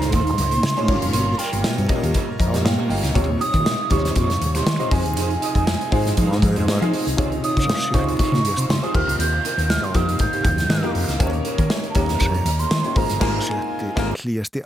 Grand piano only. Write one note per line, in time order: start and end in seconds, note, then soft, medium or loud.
0.00 0.76 G#3 medium
0.00 0.77 C#4 medium
0.00 0.77 D#4 medium
0.00 0.77 F4 medium
0.00 0.90 C5 loud
0.76 0.88 G#3 medium
0.76 0.87 C#4 medium
0.76 0.88 D#4 medium
0.76 0.87 F4 medium
0.76 0.88 C#5 loud
0.88 1.69 A#3 loud
0.88 1.69 C#4 loud
0.88 1.69 F4 medium
0.88 1.70 G4 loud
0.88 1.70 C#5 loud
1.88 2.59 A#3 medium
1.88 2.59 C#4 medium
1.88 2.59 F4 medium
1.88 2.59 G4 medium
1.88 2.37 D#5 medium
2.39 2.64 C5 medium
2.39 2.63 D#5 medium
2.39 2.63 A#5 medium
2.64 2.89 C#5 medium
2.64 2.88 F5 medium
2.64 2.88 G5 medium
2.89 3.38 D#5 medium
2.89 3.13 F5 medium
2.89 3.37 G5 medium
3.14 3.75 C3 loud
3.14 3.75 D#4 medium
3.14 3.75 F4 medium
3.14 3.76 G4 medium
3.14 3.76 C#5 loud
3.90 4.60 C3 medium
3.90 4.61 D#4 medium
3.90 4.61 F4 medium
3.90 4.61 G4 medium
3.90 3.97 C5 medium
3.97 4.64 C#5 medium
4.79 4.89 C4 medium
4.79 4.89 D#4 medium
4.79 4.89 F4 medium
4.79 4.91 G4 medium
4.79 4.90 D#5 medium
4.90 5.72 C4 medium
4.90 5.72 D#4 medium
4.90 5.72 F4 medium
4.90 5.72 G#4 medium
4.90 5.72 D#5 loud
5.91 6.62 C4 medium
5.91 6.62 D#4 medium
5.91 6.62 F4 medium
5.91 6.62 G#4 medium
5.91 6.62 F5 loud
6.80 7.10 C4 medium
6.80 7.10 D#4 medium
6.80 7.10 F4 medium
6.80 7.11 G#4 medium
6.80 7.11 F5 loud
7.17 7.78 C3 loud
7.17 7.78 D#4 medium
7.17 7.78 F4 medium
7.17 7.78 G#4 medium
7.17 7.78 C#5 loud
7.93 8.63 C3 medium
7.93 8.63 D#4 medium
7.93 8.63 F4 medium
7.93 8.63 G#4 medium
7.93 8.64 C#5 medium
8.82 8.94 C4 medium
8.82 8.93 D#4 medium
8.82 8.93 F4 medium
8.82 8.94 G#4 medium
8.82 8.94 C5 medium
8.94 9.75 A#3 medium
8.94 9.75 D#4 medium
8.94 9.75 F4 medium
8.94 9.75 G4 medium
8.94 9.75 C5 medium
9.94 10.64 A#3 medium
9.94 10.64 D#4 medium
9.94 10.65 F4 medium
9.94 10.65 G4 medium
9.94 10.65 C5 medium
10.83 11.13 A#3 medium
10.83 11.13 D#4 medium
10.83 11.13 F4 medium
10.83 11.13 G4 medium
10.83 11.13 A#4 loud
11.19 11.80 A#3 loud
11.19 11.80 C#4 medium
11.19 11.80 D#4 medium
11.19 11.81 G4 medium
11.19 11.27 C5 medium
11.27 11.84 C#5 loud
11.94 12.65 A#3 medium
11.94 12.65 C#4 medium
11.94 12.65 D#4 medium
11.94 12.66 G4 medium
11.94 12.66 C#5 medium
12.84 12.94 A#3 medium
12.84 12.96 C#4 medium
12.84 12.94 D#4 medium
12.84 12.96 G4 medium
12.84 12.97 C#5 medium
12.95 13.18 A#3 medium
12.95 13.19 D#4 medium
12.95 13.19 F4 medium
12.95 13.19 G#4 medium
12.95 13.20 C5 medium
13.20 13.38 A#3 loud
13.20 13.38 D#4 loud
13.20 13.38 F4 loud
13.20 13.39 G#4 loud
13.20 13.39 C5 loud
13.96 14.14 A#3 loud
13.96 14.14 D#4 loud
13.96 14.14 F4 loud
13.96 14.14 G#4 loud
13.96 14.14 C5 loud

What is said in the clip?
1,1 stíi yfir meðalagi áranna 1991 til 2020. Mánuðurinn var sá sjötti hlýjasti frá upphafi mælinga. Það er að segja sjötti hlýjasti